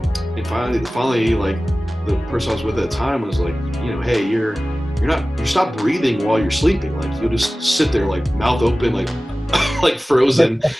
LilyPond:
<<
  \new Staff \with { instrumentName = "Clean electric guitar" } { \time 4/4 \key cis \minor \tempo 4 = 73 r8 <dis' e' fis' gis'>16 r8. <dis' e' fis' gis'>16 r8. <dis' e' fis' gis'>16 r8. <cis' e' gis' b'>8~ | <cis' e' gis' b'>8 <cis' e' gis' b'>16 r8. <cis' e' gis' b'>16 r8. <cis' e' gis' b'>16 r8. <cis' e' gis' b'>16 r16 | r8 <cis' e' gis' b'>16 r8. <cis' e' gis' b'>16 r8. <cis' e' gis' b'>16 r8. <cis' e' gis' b'>16 r16 | }
  \new Staff \with { instrumentName = "Analog polysynth" } { \time 4/4 \key cis \minor <e fis gis' dis''>4. <e fis gis' dis''>2 r8 | <e b cis' gis'>4. <e b cis' gis'>2~ <e b cis' gis'>8 | <e b cis' gis'>4. <e b cis' gis'>2~ <e b cis' gis'>8 | }
  \new Staff \with { instrumentName = "Alto saxophone" } { \time 4/4 \key cis \minor r8. gis16 gis16 r4. cis'8 gis16 r8 | r2. r16 cis'8. | r8. gis16 gis16 r4. b16 b16 r16 cis'8 | }
  \new Staff \with { instrumentName = "Fingered electric bass" } { \clef bass \time 4/4 \key cis \minor e,8 r16 b,,16 r8 e,4 r16 e,,8 r16 cis,16 r16 | cis,8 r16 b,,16 r8 cis,4 r4 r16 cis,16 | cis,8 r16 b,,16 r8 cis,4 gis,,16 b,,16 r16 gis,,8 r16 | }
  \new DrumStaff \with { instrumentName = "Drums" } \drummode { \time 4/4 <hh bd>8 hh8 <hc hh>8 <hh bd>8 <hh bd>16 <hc hh>16 <hh bd>8 <hc hh>8 <hh bd>8 | <hh bd>8 hh8 <hc hh>8 hh8 <hh bd>16 hh16 hh8 <hc hh>8 hh8 | <hh bd>8 hh8 <hc hh>8 <hh bd>8 <hh bd>16 <hc hh>16 <hh bd>8 <hc hh>8 hh8 | }
>>